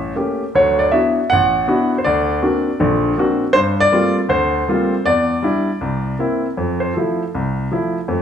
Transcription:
Already playing: A1 E5
0.15 A3 A#3 C#4 G4
0.55 D2 F#3 C#5
0.79 D5
0.92 B3 D4 E4 F#4 E5
1.30 A1 F#5
1.68 B3 D4 E4 F#4
1.98 C5
2.04 D2 D5
2.42 A#3 C4 D4 F#4
2.80 A#1 D3
3.17 A#3 C4 D4 F#4
3.53 G2 C5
3.80 D5
3.92 G3 A3 A#3 C4 F4
4.29 D2 C5
4.68 G3 A3 A#3 C4 F4
5.06 E2 D5
5.42 G3 D4 E4
5.81 C2
6.19 A#3 C4 E4
6.57 F2
6.80 C5
6.94 F3 A3 E4 A4
7.35 C2
7.71 F3 A3 E4
8.08 F2 A3

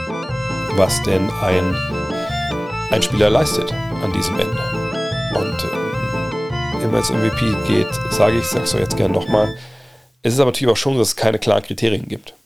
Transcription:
Already playing: C5 E6
0.07 E3 A3 C4 E4 A4, darbuka tek
0.12 B4 D6
0.23 D5 F6
0.29 A1 C5 E6, darbuka dum
0.49 E3 A3 C4 E4 A4, darbuka tek
0.59 darbuka tek
0.67 E3 A3 C4 E4 A4 C6, darbuka tek
0.87 D2 F4 B5, darbuka dum
1.03 B4 D6
1.09 F3 A3 D4 F4 A4 C6, darbuka tek
1.29 A1 A4 D6, darbuka tek
1.50 F3 A3 D4 F4 A4 C5 E6, darbuka tek
1.71 D2 D5 F6, darbuka dum
1.89 F3 A3 D4 F4 A4 C5, darbuka tek
1.93 E6
2.01 darbuka tek
2.08 F3 A3 D4 F4 A4 E5 G#6, darbuka tek
2.28 D2 F5 A6, darbuka dum
2.49 F3 A3 D4 F4 A4 B4 D6, darbuka tek
2.69 A1 A4 E6, darbuka tek
2.90 F3 A3 D4 F4 A4, darbuka tek
2.99 D5 F6, darbuka tek
3.10 D2 A4 D6, darbuka dum
3.17 A4 C6
3.27 F3 A4 D6
3.31 A3 D4 F4 A4, darbuka tek
3.50 F3 A3 D4 F4 A4, darbuka tek
3.70 A1 E4 B5, darbuka dum
3.90 E3 A3 C4 E4 A4 C6, darbuka tek
4.11 E2 A4 D6, darbuka tek
4.32 E3 A3 C4 E4 A4 C5 E6, darbuka tek
4.52 A1 C5 F6, darbuka dum
4.72 E3 A3 C4 E4 A4 C5 E6, darbuka tek
4.91 E3 A3 C4 E4 A4 E5 G#6, darbuka tek
5.11 A1 E5 A6, darbuka dum
5.30 E3 A3 C4 E4 A4 D5, darbuka tek
5.34 C5 E6 F6
5.42 D5 F6
5.52 E2 C5 E6, darbuka tek
5.72 E3 A3 C4 E4 A4 B4 D6, darbuka tek
5.92 A1 C5 E6, darbuka dum
6.12 E3 A3 C4 E4 A4
6.23 darbuka tek
6.31 E3 A3 C4 E4 A4 C6
6.50 D2 F4 B5, darbuka dum
6.72 F3 A3 D4 F4 A4 C6, darbuka tek
6.91 A1 A4 D6, darbuka tek
7.12 F3 A3 D4 F4 A4 C5 E6, darbuka tek
7.32 D2 D5 F6, darbuka dum
7.51 F3 A3 D4 F4 A4 C5 E6, darbuka tek
7.64 darbuka tek
7.70 F3 A3 D4 F4 A4 D5 F6, darbuka tek
7.89 A1 C5 E6, darbuka dum
8.01 darbuka tek
8.10 E3 A3 C4 E4 A4, darbuka tek
8.21 darbuka tek
8.30 E2, darbuka tek
8.51 E3 A3 C4 E4 A4, darbuka tek
8.61 darbuka tek
8.71 A1, darbuka dum
8.89 E3 A3 C4 E4 A4, darbuka tek
9.01 darbuka tek
9.07 E3 A3 C4 E4 A4, darbuka tek
9.19 darbuka tek
9.26 A1 A3 C4 E4 A4 A6, darbuka dum

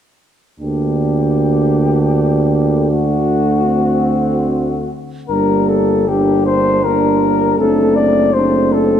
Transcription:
0.60 D2 D3 A#3 D4 G4
2.90 A3 F#4
3.64 C4
5.29 G1 G3 A#3 D4 A#4
5.69 A4
6.08 G3 A#3 D4 G4
6.46 C5
6.84 G3 A#3 D4 A#4
7.58 F#1 A3 C4 D4 A4
7.96 D5
8.34 A3 C4 D4 C5
8.73 A4

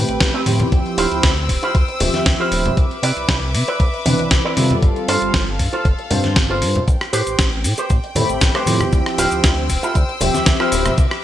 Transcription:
Already playing: A3 C4 G4 B4 G5
0.09 A1, muted clean electric guitar stroke, closed hi-hat
0.20 A1, kick, snare, closed hi-hat
0.34 A3 C4 G4 B4
0.45 A2 F3 C4 E4 G4, open hi-hat, high conga
0.60 closed hi-hat, high conga, low conga
0.72 D2 C5 E6, kick, closed hi-hat
0.86 closed hi-hat
0.98 D1 E4 F4 G4 C5, open hi-hat
1.11 D2 F3 C4 E4 G4, closed hi-hat
1.23 D2, kick, snare, closed hi-hat
1.37 closed hi-hat
1.49 D1, kick, open hi-hat
1.63 E4 F4 G4 C5, closed hi-hat
1.75 D2, kick, closed hi-hat
1.88 muted clean electric guitar stroke, closed hi-hat
1.99 D1 F3 C4 G4 E5, muted clean electric guitar stroke, open hi-hat, low conga
2.13 D2, muted clean electric guitar stroke, snare, closed hi-hat, high conga
2.26 D2, kick, snare, closed hi-hat
2.40 E4 F4 G4 C5
2.52 D1, open hi-hat
2.66 closed hi-hat, low conga
2.77 C2 B4 E5 D6, kick, closed hi-hat
2.91 closed hi-hat
3.03 C3 E4 B4 D5, open hi-hat
3.17 C2, closed hi-hat
3.29 C2, kick, snare, closed hi-hat
3.42 closed hi-hat
3.54 C3, open hi-hat
3.68 E4 B4 D5, closed hi-hat
3.80 C2, kick, closed hi-hat
3.94 muted clean electric guitar stroke, closed hi-hat
4.05 C3 E3 C4 D4 B4, muted clean electric guitar stroke, open hi-hat, high conga, low conga
4.19 C2, muted clean electric guitar stroke, closed hi-hat
4.31 C2, kick, snare, closed hi-hat
4.44 E3 C4 D4 E4 B4 D5
4.56 C3 G3 C4 F4 A4, open hi-hat, high conga
4.71 high conga, low conga
4.82 G1 A4 F5, kick, closed hi-hat
4.96 closed hi-hat
5.08 G2 F4 A4 C5, open hi-hat
5.21 G1 G3 C4 F4 A4, closed hi-hat
5.34 G1, kick, snare, closed hi-hat
5.48 closed hi-hat
5.59 G2, kick, open hi-hat
5.73 F4 A4 C5, closed hi-hat
5.85 G1, kick, closed hi-hat
5.99 muted clean electric guitar stroke, closed hi-hat
6.11 G2 G3 C4 F4 C5, muted clean electric guitar stroke, open hi-hat, low conga
6.24 muted clean electric guitar stroke, snare, closed hi-hat, high conga
6.36 G1, kick, snare, closed hi-hat
6.50 F4 A4 C5
6.62 G2, open hi-hat
6.76 closed hi-hat, low conga
6.88 A1 G5, kick, closed hi-hat, cabasa
7.01 cross-stick, closed hi-hat
7.13 A2 G4 B4 C5, open hi-hat, cabasa
7.27 A1, closed hi-hat, cabasa
7.39 A1, kick, snare, closed hi-hat, cabasa
7.52 closed hi-hat
7.64 A2, open hi-hat, cabasa
7.78 G4 B4 C5, closed hi-hat, cabasa
7.89 A1, kick, closed hi-hat, cabasa
8.04 muted clean electric guitar stroke, closed hi-hat
8.15 A2 A3 C4 G4 B5, muted clean electric guitar stroke, open hi-hat, high conga, low conga, cabasa
8.29 A1, muted clean electric guitar stroke, closed hi-hat, cabasa
8.41 A1, kick, snare, closed hi-hat, cabasa
8.54 A3 C4 G4 B4 C5, cross-stick
8.66 A2 F3 C4 E4 G4, open hi-hat, high conga, cabasa
8.80 cross-stick, closed hi-hat, high conga, low conga, cabasa
8.92 D2 C5 E6, kick, closed hi-hat, cabasa
9.06 cross-stick, closed hi-hat
9.18 D1 E4 F4 G4 C5, open hi-hat, cabasa
9.31 D2 F3 C4 E4 G4, closed hi-hat, cabasa
9.44 D2, kick, snare, closed hi-hat, cabasa
9.58 closed hi-hat
9.69 D1, kick, open hi-hat, cabasa
9.83 E4 F4 G4 A4, closed hi-hat, cabasa
9.95 D2, kick, closed hi-hat, cabasa
10.09 muted clean electric guitar stroke, closed hi-hat
10.20 D1 F3 C4 G4 E5, muted clean electric guitar stroke, open hi-hat, low conga, cabasa
10.34 D2, muted clean electric guitar stroke, snare, closed hi-hat, high conga, cabasa
10.46 D2, kick, snare, closed hi-hat, cabasa
10.60 E4 F4 G4 C5, cross-stick
10.72 D1, open hi-hat, cabasa
10.85 cross-stick, closed hi-hat, low conga, cabasa
10.98 C2 B4 E5 D6, kick, closed hi-hat, cabasa
11.11 cross-stick, closed hi-hat

